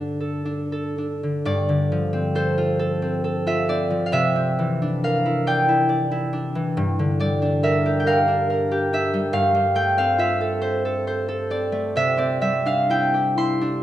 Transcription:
Already playing: G2 D3 D4 A4 A#4 D5
0.20 A4
0.45 D4
0.72 A4
0.98 D4
1.23 D3
1.45 G2 D5
1.69 D3
1.92 F3
2.13 C4
2.35 A4 C5
2.58 F4
2.79 A4
3.02 C4
3.24 A4
3.47 F4 E5
3.69 C4 D5
3.90 F3
4.06 F5
4.12 C3 E5
4.36 C4
4.59 E3
4.82 D4
5.04 A#4 F5
5.26 E4
5.47 D5 G5
5.69 E4
5.89 D5
6.11 E4
6.33 D4
6.55 E3
6.77 G2
6.99 D3
7.20 G3 D5
7.42 D4
7.63 A#4 E5
7.86 G4
8.00 G5
8.06 A#4 F5
8.28 D4
8.50 A#4
8.71 G4
8.93 D4 E5
9.14 G3
9.33 G2 F5
9.55 G3
9.75 A3 G5
9.98 C4 F5
10.18 F4 E5
10.41 A4
10.62 C5
10.85 A4
11.07 C5
11.29 A4
11.50 C4 D5
11.72 A3
11.96 C3 E5
12.17 C4 D5
12.41 G3 E5
12.66 D4 F5
12.90 E4 G5
13.14 G4
13.37 E4 C6
13.61 D4

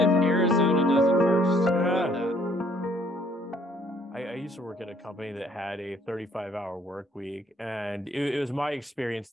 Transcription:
Already playing: F#3 A#3 C#4 F4 G#4 A#4 D#5
0.51 A#3
0.96 C#5
1.20 A#3
1.66 C5 F5
2.60 A#3
2.83 A#4
3.53 G#3 C#4 D#4 F5
4.22 C#4
4.70 D#5
4.92 C#4
5.39 C#5 D#5
6.32 C#4 D#5
6.55 C#5

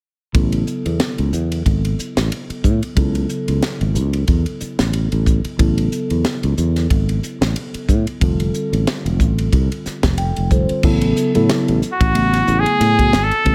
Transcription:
0.33 A1 C#3 F#3 B3 E4 A4, kick, ride
0.52 ride
0.67 hi-hat pedal
0.86 E2, ride
1.00 snare, ride
1.18 C#2, ride
1.33 E2, hi-hat pedal
1.52 ride
1.66 G#1, kick, ride
1.85 ride
1.99 muted fretless electric bass stroke, hi-hat pedal
2.17 A1, snare, ride
2.32 ride
2.50 muted fretless electric bass stroke, ride
2.64 A2, kick, hi-hat pedal
2.83 ride
2.95 C#2 C#3 F#3 B3 E4 A4, kick, ride
3.15 ride
3.29 hi-hat pedal
3.48 C#2, ride
3.62 snare, ride
3.81 G#1, ride
3.95 C#2, hi-hat pedal
4.13 ride
4.28 E2, kick, ride
4.46 ride
4.60 muted fretless electric bass stroke, hi-hat pedal
4.79 A1, snare, ride
4.93 ride
5.12 A1, ride
5.26 kick, hi-hat pedal
5.45 muted fretless electric bass stroke, ride
5.57 A1 C#3 F#3 B3 E4 A4, kick, ride
5.78 ride
5.92 hi-hat pedal
6.10 E2, ride
6.25 snare, ride
6.43 C#2, ride
6.57 E2, hi-hat pedal
6.76 snare, ride
6.90 G#1, kick, ride
7.09 ride
7.23 muted fretless electric bass stroke, hi-hat pedal
7.41 A1, snare, ride
7.56 ride
7.74 muted fretless electric bass stroke, ride
7.89 A2, kick, hi-hat pedal
8.07 ride
8.20 F1 D3 G3 C4 F4 A4, kick, ride
8.40 ride
8.54 hi-hat pedal
8.73 A1, ride
8.87 snare, ride
9.05 E1, ride
9.20 A1, kick, hi-hat pedal
9.38 ride
9.53 C2, kick, ride
9.72 ride
9.86 muted fretless electric bass stroke, snare, hi-hat pedal
10.03 F1, kick, snare, ride
10.18 G5, ride
10.36 F1, ride
10.51 D3 G3 C4 F4 A4 C5, kick, hi-hat pedal
10.69 muted fretless electric bass stroke, ride
10.83 A1 C#3 F#3 B3 E4 A4, kick, crash
11.01 ride
11.17 hi-hat pedal
11.34 A2 C#3 F#3 B3 E4 A4, ride
11.49 snare, ride
11.68 A1, ride
11.81 E4, hi-hat pedal
11.93 F#4
12.00 A1, kick, ride
12.13 C#3 F#3 A3 B3 E4, ride
12.33 snare, ride
12.48 A1, hi-hat pedal
12.59 G#4
12.66 ride
12.80 A2, snare, ride
12.98 C#3 F#3 B3 E4 F#4, kick, ride
13.12 G#1 E4 F#4, snare, hi-hat pedal
13.23 A4
13.31 ride
13.45 A1 C#3 F#3 B3 E4 A4, kick, ride

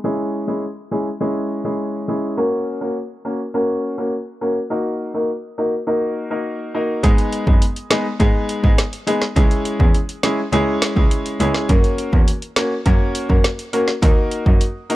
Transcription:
0.04 G#3 C#4 E4 G#4
0.48 G#3 C#4 E4 G#4
0.91 G#3 C#4 E4 G#4
1.21 G#3 C#4 E4 G#4
1.64 G#3 C#4 E4 G#4
2.08 G#3 C#4 E4 G#4
2.37 A#3 C#4 F#4 A#4
2.81 A#3 C#4 F#4 A#4
3.25 A#3 C#4 F#4 A#4
3.54 A#3 C#4 F#4 A#4
3.98 A#3 C#4 F#4 A#4
4.41 A#3 C#4 F#4 A#4
4.70 A#3 D#4 F#4 A#4
5.14 A#3 D#4 F#4 A#4
5.58 A#3 D#4 F#4 A#4
5.87 A#3 D#4 F#4 A#4
6.30 A#3 D#4 F#4 A#4
6.74 A#3 D#4 F#4 A#4
7.03 G#2 G#3 B3 D#4 G#4, kick, closed hi-hat
7.18 closed hi-hat
7.33 closed hi-hat
7.47 F#2 G#3 B3 D#4 G#4, kick
7.62 closed hi-hat
7.76 closed hi-hat
7.90 G#3 B3 D#4 G#4, snare, closed hi-hat
8.20 G#2 G#3 B3 D#4 G#4, kick, closed hi-hat
8.49 closed hi-hat
8.63 G#2 G#3 B3 D#4 G#4, kick
8.78 snare, closed hi-hat
8.93 closed hi-hat
9.07 G#3 B3 D#4 G#4, closed hi-hat
9.22 snare
9.36 C#2 G#3 C#4 E4 G#4, kick, closed hi-hat
9.51 closed hi-hat
9.65 closed hi-hat
9.80 E2 G#3 C#4 E4 G#4, kick
9.95 closed hi-hat
10.09 closed hi-hat
10.23 G#3 C#4 E4 G#4, snare, closed hi-hat
10.52 C#2 G#3 C#4 E4 G#4, closed hi-hat
10.82 snare, closed hi-hat
10.96 C#2 G#3 C#4 E4 G#4, kick
11.11 closed hi-hat
11.26 closed hi-hat
11.40 C#2 G#3 C#4 E4 G#4, closed hi-hat
11.54 snare
11.69 F#2 A#3 C#4 F#4 A#4, kick, closed hi-hat
11.84 closed hi-hat
11.98 closed hi-hat
12.13 E2 A#3 C#4 F#4 A#4, kick
12.28 closed hi-hat
12.42 closed hi-hat
12.56 A#3 C#4 F#4 A#4, snare, closed hi-hat
12.86 F#2 A#3 C#4 F#4 A#4, kick, closed hi-hat
13.15 closed hi-hat
13.29 F#2 A#3 C#4 F#4 A#4, kick
13.44 snare, closed hi-hat
13.59 closed hi-hat
13.73 A#3 C#4 F#4 A#4, closed hi-hat
13.88 snare
14.02 D#2 A#3 D#4 F#4 A#4, kick, closed hi-hat
14.31 closed hi-hat
14.46 F#2 A#3 D#4 F#4 A#4, kick
14.61 closed hi-hat
14.90 A#3 D#4 F#4 A#4, closed hi-hat

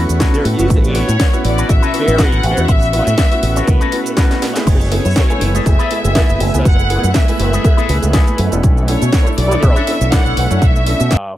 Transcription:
Already playing: A3 B3 C#4 E4 F#4 F#5 B5 C#6
0.09 E2, closed hi-hat, shaker
0.19 B3 C#4 E4 F#4 A4 B4, kick, snare, closed hi-hat, shaker
0.34 closed hi-hat, shaker
0.45 A2, open hi-hat
0.58 F#1 B3 C#4 E4 F#4, closed hi-hat, shaker
0.70 A1, muted clean electric guitar stroke, kick, closed hi-hat, shaker
0.84 muted clean electric guitar stroke, shaker
0.89 D5
0.94 B3 C#4 E4 F#4 C#5, muted clean electric guitar stroke, open hi-hat
1.08 A2, muted clean electric guitar stroke, closed hi-hat, shaker
1.20 kick, snare, closed hi-hat, shaker
1.33 B3 C#4 E4 F#4, closed hi-hat, shaker
1.44 A1 D5, open hi-hat
1.58 C#4 F#4 A4 B4, closed hi-hat, shaker
1.69 A1 B3 C#4 E4 F#4 E5, kick, closed hi-hat, shaker
1.82 C#4 F#4 A4 B4, closed hi-hat, shaker
1.94 B3 C#4 E4 F#4, open hi-hat
2.08 A1, closed hi-hat, shaker
2.18 B3 C#4 E4 F#4 A4 B4 F#5, kick, snare, closed hi-hat, shaker
2.32 A1, closed hi-hat, shaker
2.43 A1, open hi-hat
2.57 E2 B3 C#4 E4 F#4, closed hi-hat, shaker
2.68 A1 E5, muted clean electric guitar stroke, kick, closed hi-hat, shaker
2.82 muted clean electric guitar stroke, shaker
2.93 B3 C#4 E4 F#4, muted clean electric guitar stroke, open hi-hat
3.07 A2, muted clean electric guitar stroke, closed hi-hat, shaker
3.18 kick, snare, closed hi-hat, shaker
3.31 B3 C#4 E4 F#4, open hi-hat, shaker
3.43 A1, open hi-hat
3.56 C#4 F#4 A4 C#5, closed hi-hat, shaker
3.67 C#2 B3 C#4 E4 F#4 B4, kick, closed hi-hat, shaker
3.81 C#4 F#4 A4 B4, closed hi-hat, shaker
3.92 B3 C#4 E4 F#4, open hi-hat
4.06 closed hi-hat, shaker
4.16 B3 C#4 E4 F#4 A4 B4, kick, snare, closed hi-hat, shaker
4.31 snare, closed hi-hat, shaker
4.42 snare, open hi-hat
4.55 A3 B3 E4 G#4, snare, closed hi-hat, shaker
4.66 F#1 F#3 A3 C#5 G#5 E6, muted clean electric guitar stroke, kick, closed hi-hat, crash, shaker
4.80 G#3, muted clean electric guitar stroke, shaker
4.91 A3 B3 E4 G#4, muted clean electric guitar stroke, open hi-hat
5.05 F#2 B3, muted clean electric guitar stroke, closed hi-hat, shaker
5.16 A3, muted clean electric guitar stroke, kick, snare, closed hi-hat, shaker
5.29 G#3 A3 B3 E4 G#5, closed hi-hat, shaker
5.41 F#1 F#3, open hi-hat
5.54 G#3 E4 G#4 A4 B4, closed hi-hat, shaker
5.65 F#1 A3 B3 E4 G#4 E5, kick, closed hi-hat, shaker
5.79 B3 E4 G#4 A4 B4, closed hi-hat, shaker
5.90 A3 B3 E4 G#4, open hi-hat
6.04 F#1 G#3, closed hi-hat, shaker
6.15 F#3 A3 B3 E4 G#4 A4 B4 G#5, kick, snare, closed hi-hat, shaker
6.29 F#1 A3, closed hi-hat, shaker
6.40 F#1 A3, open hi-hat
6.53 C#2 A3 B3 E4 G#5, closed hi-hat, shaker
6.65 F#1 F#3 F#5 F#6, muted clean electric guitar stroke, kick, closed hi-hat, shaker
6.78 G#3, muted clean electric guitar stroke, shaker
6.89 A3 B3 E4 G#4, muted clean electric guitar stroke, open hi-hat
7.03 F#2 B3, muted clean electric guitar stroke, closed hi-hat, shaker
7.14 A3 E5, kick, snare, closed hi-hat, shaker
7.28 G#3 A3 B3 E4 G#5, open hi-hat, shaker
7.39 F#1 F#3, open hi-hat
7.52 G#3 E4 G#4 A4 B4, closed hi-hat, shaker
7.64 A3 B3 E4 G#4, kick, closed hi-hat, shaker
7.77 B3 E4 G#4 A4 B4, closed hi-hat, shaker
7.89 C#2 A3 B3 E4 G#4, open hi-hat
8.03 C#2 G#3, closed hi-hat, shaker
8.13 F#3 A3 B3 E4 G#4 A4 B4 G#5, kick, snare, closed hi-hat, shaker
8.27 A3, closed hi-hat, shaker
8.38 F#2 A3, open hi-hat
8.52 E1 B3 C#4 D4 E4 A4, closed hi-hat, shaker
8.63 B1 F#3 E5 C#6, muted clean electric guitar stroke, kick, closed hi-hat, shaker
8.77 A3, muted clean electric guitar stroke, shaker
8.88 B3 C#4 D4 E4 A4 C#5, muted clean electric guitar stroke, open hi-hat
9.02 B2 C#4, muted clean electric guitar stroke, closed hi-hat, shaker
9.13 B3, muted clean electric guitar stroke, kick, snare, closed hi-hat, shaker
9.26 A3 D4 E4 A4, closed hi-hat, shaker
9.38 B1 F#3 D5, open hi-hat
9.51 A3 D4 E4 A4 C#5, closed hi-hat, shaker
9.62 B1 B3 C#4 D4 E4 A4 E5, kick, closed hi-hat, shaker
9.76 C#4 D4 E4 A4 C#5, closed hi-hat, shaker
9.87 B3 C#4 D4 E4 A4, open hi-hat
10.01 B1 A3, closed hi-hat, shaker
10.12 F#3 D4 E4 A4 C#5 F#5, kick, snare, closed hi-hat, shaker
10.26 B1 B3, closed hi-hat, shaker
10.37 B1 B3, open hi-hat
10.50 F#2 C#4 D4 E4 A4 C#5, closed hi-hat, shaker
10.62 B1 F#3 E5, muted clean electric guitar stroke, kick, closed hi-hat, shaker
10.75 A3, muted clean electric guitar stroke, shaker
10.86 B3 C#4 D4 E4 A4, muted clean electric guitar stroke, open hi-hat
11.00 B2 C#4, muted clean electric guitar stroke, closed hi-hat, shaker
11.11 B3, kick, snare, closed hi-hat, shaker

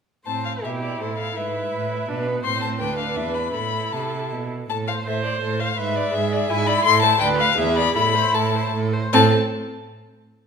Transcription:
0.26 A2 C4 C5 A5
0.45 F5
0.64 B2 E4 G4 E5
0.83 D5
1.00 A2 A4 C5
1.18 F5
1.36 G#2 E4 B4 E5
1.73 A2
2.09 B2 D4 B4
2.27 B3
2.43 A2 C4 C5 C6
2.62 A5
2.79 D2 D4 B4 G5
2.98 F5
3.16 E2 B4 E5
3.35 B5
3.54 A2 E4 A4 B5
3.93 C3 A5
4.32 B2
4.69 A2 A4 A5
4.88 C5 F5
5.06 A2 A4 C5 E5
5.24 C5 D5
5.42 A2 A4 C5
5.59 C5 F5
5.78 G#2 B4 E5
5.96 D5
6.14 G#2 G#4 E5
6.33 D5
6.49 G#2 E4 E5 G#5
6.67 D5 B5
6.85 A2 A4 C6
7.02 C5 A5
7.20 D2 B4 D5 G5
7.39 B4 F5
7.58 E2 G#4 E5
7.76 D5 B5
7.95 A2 E4 A4 B5
8.15 C5
8.34 A2 A4 A5
8.55 C5
8.74 A2 A4
8.94 C5
9.13 A2 C4 A4 A5

